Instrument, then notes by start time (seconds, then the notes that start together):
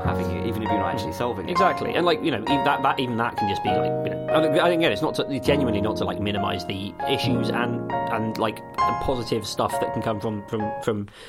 grand piano
Already playing: A#4 C#5 F#5
0.05 F#2 F#3 A#3 C#4
0.66 C#5 F5 A#5
1.55 F5 C6
1.85 A#3 F#4
2.47 C#5 F5 A#5
3.38 G#5
3.67 C3 F#3 A#3 D#4 A#4 D#5 F#5
4.28 F#4 A#4 D#5
5.45 F2 F3 A3
5.50 D#4
6.37 F5
7.00 C#5 F5 G#5
7.23 A#2 F3
7.31 G#3 C#4
7.90 C#5 F5 A#5
8.78 F5 G#5 C6
9.70 C#5 F5 A#5
10.60 C#5 G#5